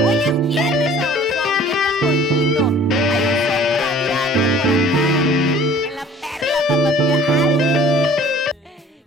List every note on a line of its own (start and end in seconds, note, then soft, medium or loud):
0.00 0.16 A2 medium
0.00 0.16 C#4 medium
0.00 0.16 E4 medium
0.00 0.16 G4 medium
0.00 0.16 C5 medium
0.00 0.26 D5 loud
0.25 1.01 D3 medium
0.25 1.01 C4 medium
0.25 1.01 E4 medium
0.25 1.01 F4 medium
0.25 1.02 A4 medium
0.57 0.72 F5 loud
0.73 0.85 D5 medium
0.87 1.01 F5 medium
1.02 1.15 C5 medium
1.15 1.30 A4 medium
1.31 1.43 C5 medium
1.45 1.59 G4 medium
1.60 1.72 F4 medium
1.73 2.01 G4 medium
2.01 2.21 D3 medium
2.01 2.21 C4 medium
2.01 2.21 E4 medium
2.01 2.21 F4 medium
2.01 2.21 A4 medium
2.01 2.59 A4 medium
2.30 2.50 D3 medium
2.30 2.50 C4 medium
2.30 2.50 E4 medium
2.30 2.50 F4 medium
2.30 2.51 A4 medium
2.59 3.34 G2 medium
2.59 3.34 A#3 medium
2.59 3.35 D4 medium
2.59 3.35 F4 medium
2.59 3.35 A4 medium
2.91 3.18 F4 medium
2.91 3.19 D5 medium
3.19 3.46 F4 medium
3.19 3.47 D5 medium
3.49 3.76 F4 medium
3.49 3.77 D5 medium
3.79 4.05 G4 medium
3.79 4.07 C5 medium
4.08 4.34 G4 medium
4.08 4.36 C5 medium
4.34 4.54 G2 medium
4.34 4.54 A#3 medium
4.34 4.55 D4 medium
4.34 4.55 F4 medium
4.34 4.64 G4 medium
4.34 4.55 A4 medium
4.34 4.65 C5 medium
4.64 4.84 G2 medium
4.64 4.84 A#3 medium
4.64 4.93 C4 medium
4.64 4.84 D4 medium
4.64 4.84 F4 medium
4.64 4.84 A4 medium
4.64 4.95 A4 medium
4.93 5.68 D3 medium
4.93 5.69 C4 medium
4.93 5.22 C4 medium
4.93 5.69 E4 medium
4.93 5.69 F4 medium
4.93 5.69 A4 medium
4.93 5.24 A4 loud
5.25 5.51 C4 medium
5.25 5.53 A4 medium
5.55 5.82 A4 loud
6.42 7.55 D5 medium
6.69 6.89 D3 medium
6.69 6.89 C4 medium
6.69 6.89 E4 medium
6.69 6.89 F4 medium
6.69 6.90 A4 medium
6.99 7.18 D3 medium
6.99 7.18 C4 medium
6.99 7.18 E4 medium
6.99 7.18 F4 medium
6.99 7.19 A4 medium
7.28 8.03 D3 medium
7.28 8.03 C4 medium
7.28 8.03 E4 medium
7.28 8.03 F4 medium
7.28 8.04 A4 medium
7.59 7.74 C5 medium
7.76 8.03 D5 medium
8.05 8.17 D5 medium
8.19 8.46 C5 medium
8.47 8.51 D5 medium